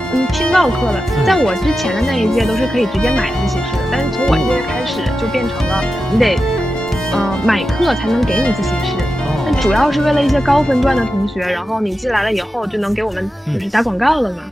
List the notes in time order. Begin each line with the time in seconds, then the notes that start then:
Already playing: F4 F5
0.03 snare
0.09 F3 A3 C4 F4, snare
0.21 snare
0.29 F2 D#4, kick
0.33 D#5
0.49 F3 A3 C4 F4 F5, snare
0.53 F4
0.68 C2 F#4 F#5, snare
0.89 F3 A3 C4 F4 F5, snare
1.07 F2 A4 A5, kick
1.16 snare
1.26 F3 A3 C4 F4, snare
1.31 F5
1.43 F3 A3 C4 F4 F5, snare
1.58 A#1 F4 F5
1.62 D#4 D#5, kick
1.83 F3 A#3 C#4 F4 C#5, snare
2.01 F2 C5, snare
2.06 C4
2.12 snare
2.23 F3 A#3 C#4 F4 C#5, snare
2.40 A#1 D#4 D#5, kick
2.50 snare
2.59 F3 A#3 C#4 F4, snare
2.77 F3 A#3 C#4 F4 C#5, snare
2.95 F1 D#4 D#5, kick
3.15 F3 A3 C4 F4 F5, snare
3.33 C2 F#4 F#5, snare
3.46 snare
3.55 F3 A3 C4 F4 F5, snare
3.74 F1 A4 A5, kick
3.85 snare
3.92 F3 A3 C4 F4 F5, snare
4.09 F3 A3 C4 F4 F5, snare
4.28 A#1 F#4 F#5, kick
4.39 snare
4.48 F3 A#3 C#4 F4 F5, snare
4.59 snare
4.68 F2 D#4 D#5, snare
4.78 snare
4.87 F3 A#3 C#4 F4 C#5, snare
5.05 A#1 C#4 C#5, kick
5.17 snare
5.24 F3 A#3 C#4 F4, snare
5.36 snare
5.41 F3 A#3 C#4 F4, snare
5.53 snare
5.60 F1 D#4 D#5, kick
5.80 F3 A3 C4 F4 F5, snare
5.98 C2 F#4 F#5, snare
6.10 snare
6.19 F3 A3 C4 F4 F5, snare
6.37 F1 A4 A5, kick
6.48 snare
6.56 F3 A3 C4 F4 F5
6.73 F3 A3 C4 F4 F5, snare
6.88 F4 F5
6.92 A#1 D#4 D#5, kick
7.11 F3 A#3 C#4 F4 C#5, snare
7.31 F2 C4 C5, snare
7.41 snare
7.50 F3 A#3 C#4 F4 C#5
7.67 A#1 D#4 D#5, kick
7.80 snare
7.87 F3 A#3 C#4 F4, snare
8.03 F3 A#3 C#4 F4 C#5, snare
8.22 F1 D#4 D#5, kick
8.43 F3 A3 C4 F4 F5, snare
8.62 C2 F4 F5, snare
8.72 snare
8.80 F3 A3 C4 F4 F#4 F#5, snare
8.99 F1 F4 F5, kick
9.09 snare
9.17 F3 A3 C4 D#4 F4 D#5, snare
9.35 F3 A3 C4 C#4 F4 C#5, snare
9.53 F1 C4 C5, kick
9.64 snare
9.73 F3 A3 C4 D#4 F4 D#5, snare
9.83 D#4, snare
9.87 C#4 D#5
9.91 C2 C#5, snare
10.01 snare
10.11 F3 A3 C4 D#4 F4 D#5, snare
10.20 snare
10.29 F1 F4 F5, kick
10.38 snare
10.47 F3 A3 C4 F4, snare
10.57 snare
10.65 F3 A3 C4 F4
10.73 snare
10.83 F1 F3 A3 C4 F4 F5, kick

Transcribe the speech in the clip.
嗯，听到课了嗯。在我之前的那一届都是可以直接买自习室的，但是从我这哦届开始就变成了你得，呃，买课才能给你自习室。哦那，主要是为了一些高分段的同学，然后你进来了以后就能给我们就是打广告了嘛。